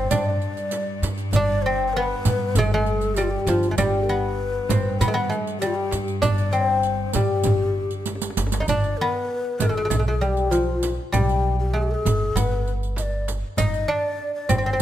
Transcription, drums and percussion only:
0.11 riq, tombak dum, frame drum
0.28 tombak ka
0.42 riq, tombak ka
0.57 riq, tombak ka
0.71 riq, tombak tek, frame drum
1.03 riq, tombak tek, frame drum
1.18 riq, tombak ka
1.33 riq, tombak dum, frame drum
1.49 tombak ka
1.64 tombak ka
1.95 tombak ka
2.25 riq, tombak dum, frame drum
2.55 riq, tombak dum, frame drum
2.71 tombak ka
2.86 riq, tombak ka
3.01 riq, tombak ka
3.16 riq, tombak tek, frame drum
3.47 riq, tombak tek, frame drum
3.63 riq, tombak ka
3.78 riq, tombak dum, frame drum
3.94 tombak ka
4.09 riq, tombak ka
4.39 tombak ka
4.69 riq, tombak dum, frame drum
5.01 riq, tombak dum, frame drum
5.16 tombak ka
5.31 riq, tombak ka
5.47 riq
5.62 riq, tombak tek, frame drum
5.91 riq, tombak tek, frame drum
6.08 riq, tombak ka
6.23 riq, tombak dum, frame drum
6.38 riq, tombak ka
6.53 riq
6.83 riq, tombak ka
7.13 riq, tombak dum, frame drum
7.44 riq, tombak dum, frame drum
7.62 tombak ka
7.77 tombak ka
7.91 riq, tombak ka
8.06 riq, tombak tek, frame drum
8.15 tombak ka
8.22 riq, tombak tek
8.30 tombak ka
8.37 riq, tombak tek, frame drum
8.47 tombak ka
8.52 riq, tombak tek
8.62 tombak ka
8.68 riq, tombak dum, frame drum
8.84 riq, tombak ka
9.01 tombak ka
9.32 tombak ka
9.60 riq, frame drum, tombak dum
9.91 riq, frame drum, tombak dum
10.21 riq
10.37 riq
10.52 riq, tombak tek, frame drum
10.83 riq, tombak tek, frame drum
11.00 tombak ka
11.14 riq, frame drum, tombak dum
11.29 riq, tombak ka
11.45 tombak ka
11.76 tombak ka
12.06 riq, tombak dum, frame drum
12.36 riq, frame drum, tombak dum
12.67 riq, tombak ka
12.83 riq
12.96 riq, tombak tek, frame drum
13.28 riq, tombak tek, frame drum
13.43 tombak ka
13.57 riq, tombak dum, frame drum
13.73 riq, tombak ka
13.89 tombak ka
14.19 tombak ka
14.49 riq, tombak dum, frame drum

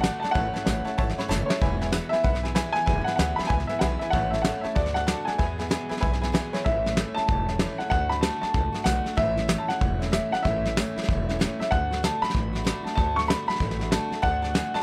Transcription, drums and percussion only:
0.04 snare, hi-hat pedal
0.24 snare
0.35 kick, snare
0.56 snare
0.67 snare, hi-hat pedal
0.87 snare
0.99 kick, snare
1.09 snare
1.20 snare
1.31 snare, hi-hat pedal
1.50 snare
1.62 kick, snare
1.81 snare
1.92 snare, hi-hat pedal
2.13 snare
2.25 kick, snare
2.35 snare
2.45 snare
2.56 snare, hi-hat pedal
2.76 snare
2.87 kick, snare
3.08 snare
3.19 snare, hi-hat pedal
3.39 snare
3.44 snare
3.50 kick, snare
3.60 snare
3.69 snare
3.81 snare, hi-hat pedal
4.01 snare
4.13 kick, snare
4.34 snare
4.45 snare, hi-hat pedal
4.64 snare
4.76 kick, snare
4.86 snare
4.96 snare
5.08 snare, hi-hat pedal
5.28 snare
5.39 kick, snare
5.60 snare
5.71 snare, hi-hat pedal
5.91 snare
5.97 snare
6.02 kick, snare
6.13 snare
6.23 snare
6.35 snare, hi-hat pedal
6.54 snare
6.66 kick, snare
6.86 snare
6.97 snare, hi-hat pedal
7.17 snare
7.28 kick, snare
7.48 snare
7.59 snare, hi-hat pedal
7.80 snare
7.91 kick, snare
8.12 snare
8.23 snare, hi-hat pedal
8.43 snare
8.54 kick, snare
8.74 snare
8.86 snare, hi-hat pedal
9.06 snare
9.17 kick, snare
9.37 snare
9.49 snare, hi-hat pedal
9.70 snare
9.81 kick, snare
10.02 snare
10.13 snare, hi-hat pedal
10.34 snare
10.45 kick, snare
10.65 snare
10.77 snare, hi-hat pedal
10.98 snare
11.03 snare
11.09 kick, snare
11.29 snare
11.41 snare, hi-hat pedal
11.61 snare
11.72 kick, snare
11.92 snare
12.04 snare, hi-hat pedal
12.24 snare
12.30 snare
12.35 kick, snare
12.55 snare
12.67 snare, hi-hat pedal
12.87 snare
12.98 kick, snare
13.19 snare
13.30 snare, hi-hat pedal
13.50 snare
13.56 snare
13.60 kick, snare
13.71 snare
13.81 snare
13.92 snare, hi-hat pedal
14.12 snare
14.23 kick, snare
14.44 snare
14.55 snare, hi-hat pedal
14.75 snare

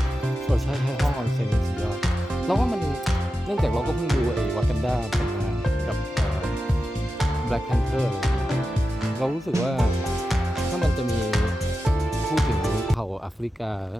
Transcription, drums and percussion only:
0.10 closed hi-hat
0.23 closed hi-hat
0.36 closed hi-hat
0.49 kick, closed hi-hat
0.62 closed hi-hat
0.74 clap, closed hi-hat
0.87 closed hi-hat
1.00 kick, clap, closed hi-hat
1.14 closed hi-hat
1.27 closed hi-hat
1.52 kick, closed hi-hat
1.65 closed hi-hat
1.78 closed hi-hat
1.91 closed hi-hat
2.04 kick, clap, closed hi-hat
2.17 closed hi-hat
2.30 closed hi-hat
2.43 closed hi-hat
2.56 kick, closed hi-hat
2.68 closed hi-hat
2.81 closed hi-hat
2.94 closed hi-hat
3.07 kick, clap, closed hi-hat
3.20 closed hi-hat
3.33 closed hi-hat
3.59 kick, closed hi-hat
3.73 closed hi-hat
3.86 closed hi-hat
3.97 closed hi-hat
4.11 kick, clap, closed hi-hat
4.24 closed hi-hat
4.37 closed hi-hat
4.49 closed hi-hat
4.63 kick, closed hi-hat
4.75 closed hi-hat
4.88 closed hi-hat
5.02 closed hi-hat
5.14 kick, clap, closed hi-hat
5.27 closed hi-hat
5.40 closed hi-hat
5.66 kick, closed hi-hat
5.79 closed hi-hat
5.92 closed hi-hat
6.05 closed hi-hat
6.18 kick, clap, closed hi-hat
6.31 closed hi-hat
6.43 closed hi-hat
6.56 closed hi-hat
6.69 kick, closed hi-hat
6.83 closed hi-hat
6.95 closed hi-hat
7.08 closed hi-hat
7.21 kick, clap, closed hi-hat
7.34 closed hi-hat
7.47 closed hi-hat
7.73 kick, closed hi-hat
7.86 closed hi-hat
7.99 closed hi-hat
8.12 closed hi-hat
8.24 kick, clap, closed hi-hat
8.38 closed hi-hat
8.50 clap, closed hi-hat
8.63 closed hi-hat
8.76 kick, closed hi-hat
8.89 closed hi-hat
9.02 clap, closed hi-hat
9.15 closed hi-hat
9.54 snare
9.79 kick, closed hi-hat, crash, cabasa
9.93 closed hi-hat, cabasa
10.06 open hi-hat, cabasa
10.18 closed hi-hat, cabasa
10.31 kick, clap, closed hi-hat, cabasa
10.44 closed hi-hat, cabasa
10.57 clap, open hi-hat, cabasa
10.70 closed hi-hat, cabasa
10.83 kick, closed hi-hat, cabasa
10.96 closed hi-hat, cabasa
11.08 open hi-hat, cabasa
11.22 closed hi-hat, cabasa
11.35 kick, clap, closed hi-hat, cabasa
11.47 closed hi-hat, cabasa
11.60 open hi-hat, cabasa
11.74 cabasa
11.86 kick, closed hi-hat, cabasa
11.99 closed hi-hat, cabasa
12.12 open hi-hat, cabasa
12.26 closed hi-hat, cabasa
12.38 kick, clap, closed hi-hat, cabasa
12.51 closed hi-hat, cabasa
12.64 open hi-hat, cabasa
12.77 closed hi-hat, cabasa
12.90 kick, closed hi-hat, cabasa

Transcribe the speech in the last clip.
เออใช่ใช่ห้องออนเซ็นสุดยอดเราว่ามันเนื่องจากเราก็เพิ่งดูไอ้วากันดากันมากับเอ่อ Black Panther อะไรอย่างอืเงี้ยม เรารู้สึกว่าถ้ามันจะมีพูดถึงเผ่าแอฟริกา